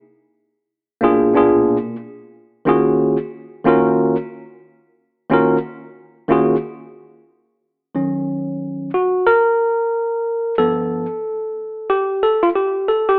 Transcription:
tine electric piano
1.01 B2 A#3 D4 F4 G#4
1.34 A#2 B3 D4 F4 G#4
2.65 D#3 A#3 C#4 F4 F#4 G#4
3.65 D#3 A#3 C#4 F4 F#4 A#4
5.30 D#3 A#3 C#4 F4 F#4 A#4
6.28 D#3 A#3 C#4 F4 F#4 G#4
7.94 D#3 F#3 C#4
8.94 F#4
9.27 A#4
10.58 G2 F3 B3 A4
11.90 G4
12.23 A4
12.43 F4
12.55 G4
12.88 A4
13.09 G4

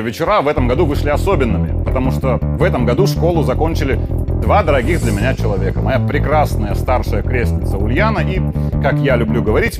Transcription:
fingered electric bass
0.57 E1
0.76 E1
0.95 E1
1.13 E1
1.32 E1
1.50 E2
1.68 E1
1.86 E1
2.04 D2
2.23 D2
2.42 D2
2.60 D2
2.79 D2
2.98 D3
3.16 D2
3.34 D2
3.53 E1
3.72 E1
3.90 E1
4.09 E1
4.28 E1
4.46 E2
4.65 E1
4.83 E1
5.02 A1
5.20 A1
5.39 A1
5.57 A1
5.76 A1
5.95 A2
6.13 A1
6.32 A1
6.51 E1
6.69 E1
6.88 E1
7.06 E1
7.24 E1
7.43 E2
7.62 E1
7.80 E1
7.99 D2
8.18 D2
8.36 D2
8.55 D2
8.73 D2
8.92 D3
9.10 D2
9.28 D2
9.47 E1
9.65 E1

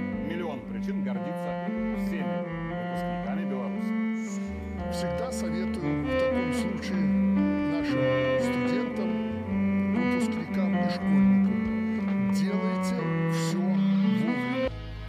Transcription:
cello
Already playing: B3
0.12 A3
0.64 G3
1.15 F3
1.66 A3
1.94 G3
2.19 F3
2.45 E3
2.70 F3
3.24 G3
3.75 A3
4.27 G3
4.78 F3
5.30 A3
5.82 D3
6.06 C4
6.34 B3
6.58 A3
6.83 G3
7.36 D4
7.89 C3 C4
8.42 B3
8.94 A3
9.46 G3
9.96 B3
10.21 A3
10.47 G3
10.72 F3
10.98 G3
11.48 A3
11.98 G3
12.47 F#3
12.98 E3
13.50 G3
14.03 A3
14.27 B3
14.53 C4

